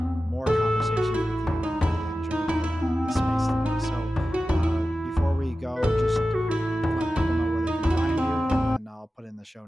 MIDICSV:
0, 0, Header, 1, 5, 480
1, 0, Start_track
1, 0, Tempo, 670391
1, 336, Time_signature, 4, 2, 24, 8
1, 6277, End_track
2, 0, Start_track
2, 0, Title_t, "Clarinet"
2, 0, Program_c, 0, 71
2, 29, Note_on_c, 0, 60, 56
2, 95, Note_off_c, 0, 60, 0
2, 345, Note_on_c, 0, 69, 99
2, 696, Note_on_c, 0, 66, 86
2, 707, Note_off_c, 0, 69, 0
2, 822, Note_on_c, 0, 64, 79
2, 833, Note_off_c, 0, 66, 0
2, 1179, Note_on_c, 0, 63, 78
2, 1190, Note_off_c, 0, 64, 0
2, 1292, Note_off_c, 0, 63, 0
2, 1296, Note_on_c, 0, 64, 81
2, 1662, Note_on_c, 0, 63, 80
2, 1673, Note_off_c, 0, 64, 0
2, 1773, Note_on_c, 0, 64, 80
2, 1784, Note_off_c, 0, 63, 0
2, 1822, Note_on_c, 0, 63, 69
2, 1833, Note_off_c, 0, 64, 0
2, 1878, Note_on_c, 0, 64, 78
2, 1889, Note_off_c, 0, 63, 0
2, 2018, Note_on_c, 0, 60, 71
2, 2029, Note_off_c, 0, 64, 0
2, 2059, Note_on_c, 0, 59, 61
2, 2070, Note_off_c, 0, 60, 0
2, 2111, Note_on_c, 0, 60, 74
2, 2122, Note_off_c, 0, 59, 0
2, 2244, Note_off_c, 0, 60, 0
2, 2248, Note_on_c, 0, 60, 84
2, 2615, Note_on_c, 0, 63, 73
2, 2626, Note_off_c, 0, 60, 0
2, 2730, Note_on_c, 0, 64, 75
2, 2741, Note_off_c, 0, 63, 0
2, 3099, Note_on_c, 0, 66, 74
2, 3110, Note_off_c, 0, 64, 0
2, 3219, Note_off_c, 0, 66, 0
2, 3222, Note_on_c, 0, 64, 62
2, 3261, Note_on_c, 0, 63, 57
2, 3271, Note_off_c, 0, 64, 0
2, 3320, Note_on_c, 0, 64, 75
2, 3331, Note_off_c, 0, 63, 0
2, 3939, Note_off_c, 0, 64, 0
2, 4120, Note_on_c, 0, 71, 61
2, 4182, Note_on_c, 0, 69, 96
2, 4193, Note_off_c, 0, 71, 0
2, 4539, Note_on_c, 0, 66, 82
2, 4550, Note_off_c, 0, 69, 0
2, 4650, Note_on_c, 0, 64, 82
2, 4661, Note_off_c, 0, 66, 0
2, 5021, Note_on_c, 0, 63, 77
2, 5032, Note_off_c, 0, 64, 0
2, 5138, Note_on_c, 0, 64, 88
2, 5149, Note_off_c, 0, 63, 0
2, 5497, Note_off_c, 0, 64, 0
2, 5503, Note_on_c, 0, 63, 75
2, 5630, Note_on_c, 0, 64, 86
2, 5641, Note_off_c, 0, 63, 0
2, 5854, Note_on_c, 0, 60, 77
2, 5865, Note_off_c, 0, 64, 0
2, 6092, Note_off_c, 0, 60, 0
2, 6096, Note_on_c, 0, 60, 84
2, 6277, Note_off_c, 0, 60, 0
2, 6277, End_track
3, 0, Start_track
3, 0, Title_t, "Oud"
3, 0, Program_c, 1, 24
3, 335, Note_on_c, 1, 69, 78
3, 690, Note_off_c, 1, 69, 0
3, 693, Note_on_c, 1, 66, 69
3, 816, Note_off_c, 1, 66, 0
3, 819, Note_on_c, 1, 64, 69
3, 1166, Note_off_c, 1, 64, 0
3, 1169, Note_on_c, 1, 63, 62
3, 1284, Note_off_c, 1, 63, 0
3, 1307, Note_on_c, 1, 64, 71
3, 1650, Note_off_c, 1, 64, 0
3, 1653, Note_on_c, 1, 63, 69
3, 1778, Note_off_c, 1, 63, 0
3, 1784, Note_on_c, 1, 64, 66
3, 1880, Note_off_c, 1, 64, 0
3, 1889, Note_on_c, 1, 64, 68
3, 2205, Note_off_c, 1, 64, 0
3, 2208, Note_on_c, 1, 63, 49
3, 2258, Note_off_c, 1, 63, 0
3, 2268, Note_on_c, 1, 60, 63
3, 2616, Note_off_c, 1, 60, 0
3, 2619, Note_on_c, 1, 63, 57
3, 2742, Note_off_c, 1, 63, 0
3, 2748, Note_on_c, 1, 64, 60
3, 3106, Note_off_c, 1, 64, 0
3, 3109, Note_on_c, 1, 66, 58
3, 3213, Note_off_c, 1, 66, 0
3, 3216, Note_on_c, 1, 64, 62
3, 3307, Note_off_c, 1, 64, 0
3, 3316, Note_on_c, 1, 64, 57
3, 3908, Note_off_c, 1, 64, 0
3, 4181, Note_on_c, 1, 69, 74
3, 4660, Note_off_c, 1, 69, 0
3, 4662, Note_on_c, 1, 64, 69
3, 5014, Note_off_c, 1, 64, 0
3, 5017, Note_on_c, 1, 63, 62
3, 5123, Note_off_c, 1, 63, 0
3, 5126, Note_on_c, 1, 64, 68
3, 5489, Note_off_c, 1, 64, 0
3, 5492, Note_on_c, 1, 63, 67
3, 5605, Note_off_c, 1, 63, 0
3, 5608, Note_on_c, 1, 64, 64
3, 5657, Note_off_c, 1, 64, 0
3, 5659, Note_on_c, 1, 66, 58
3, 5706, Note_off_c, 1, 66, 0
3, 5708, Note_on_c, 1, 64, 69
3, 5793, Note_on_c, 1, 63, 45
3, 5850, Note_off_c, 1, 63, 0
3, 5851, Note_off_c, 1, 64, 0
3, 5853, Note_on_c, 1, 60, 61
3, 6075, Note_off_c, 1, 60, 0
3, 6083, Note_on_c, 1, 60, 67
3, 6277, Note_off_c, 1, 60, 0
3, 6277, End_track
4, 0, Start_track
4, 0, Title_t, "Upright bass"
4, 0, Program_c, 2, 32
4, 0, Note_on_c, 2, 40, 82
4, 242, Note_off_c, 2, 40, 0
4, 337, Note_on_c, 2, 33, 89
4, 1108, Note_off_c, 2, 33, 0
4, 1300, Note_on_c, 2, 40, 81
4, 1684, Note_off_c, 2, 40, 0
4, 1775, Note_on_c, 2, 40, 75
4, 2161, Note_off_c, 2, 40, 0
4, 2257, Note_on_c, 2, 33, 87
4, 3028, Note_off_c, 2, 33, 0
4, 3215, Note_on_c, 2, 40, 77
4, 3601, Note_off_c, 2, 40, 0
4, 3698, Note_on_c, 2, 40, 79
4, 4083, Note_off_c, 2, 40, 0
4, 4175, Note_on_c, 2, 33, 80
4, 4946, Note_off_c, 2, 33, 0
4, 5141, Note_on_c, 2, 40, 78
4, 5524, Note_off_c, 2, 40, 0
4, 5617, Note_on_c, 2, 40, 78
4, 6001, Note_off_c, 2, 40, 0
4, 6094, Note_on_c, 2, 33, 89
4, 6277, Note_off_c, 2, 33, 0
4, 6277, End_track
5, 0, Start_track
5, 0, Title_t, "Frame drum"
5, 331, Note_on_c, 9, 64, 76
5, 403, Note_off_c, 9, 64, 0
5, 573, Note_on_c, 9, 64, 58
5, 645, Note_off_c, 9, 64, 0
5, 1052, Note_on_c, 9, 64, 72
5, 1123, Note_off_c, 9, 64, 0
5, 1297, Note_on_c, 9, 64, 79
5, 1369, Note_off_c, 9, 64, 0
5, 1779, Note_on_c, 9, 64, 63
5, 1851, Note_off_c, 9, 64, 0
5, 2259, Note_on_c, 9, 64, 77
5, 2330, Note_off_c, 9, 64, 0
5, 2498, Note_on_c, 9, 64, 60
5, 2570, Note_off_c, 9, 64, 0
5, 2980, Note_on_c, 9, 64, 72
5, 3052, Note_off_c, 9, 64, 0
5, 3217, Note_on_c, 9, 64, 72
5, 3289, Note_off_c, 9, 64, 0
5, 3700, Note_on_c, 9, 64, 59
5, 3771, Note_off_c, 9, 64, 0
5, 4172, Note_on_c, 9, 64, 77
5, 4243, Note_off_c, 9, 64, 0
5, 4411, Note_on_c, 9, 64, 58
5, 4482, Note_off_c, 9, 64, 0
5, 4894, Note_on_c, 9, 64, 75
5, 4965, Note_off_c, 9, 64, 0
5, 5132, Note_on_c, 9, 64, 79
5, 5204, Note_off_c, 9, 64, 0
5, 5613, Note_on_c, 9, 64, 60
5, 5685, Note_off_c, 9, 64, 0
5, 6095, Note_on_c, 9, 64, 76
5, 6167, Note_off_c, 9, 64, 0
5, 6277, End_track
0, 0, End_of_file